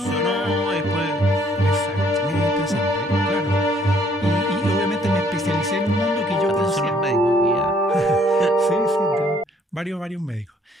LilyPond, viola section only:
\new Staff \with { instrumentName = "Viola section" } { \time 4/4 \key g \minor \tempo 4 = 77 d'8 d'8 d'8 d'8 d'8 d'8 d'8 d'8 | d'8 d'8 d'8 d'8 d'8 d'8 d'8 d'8 | r1 | }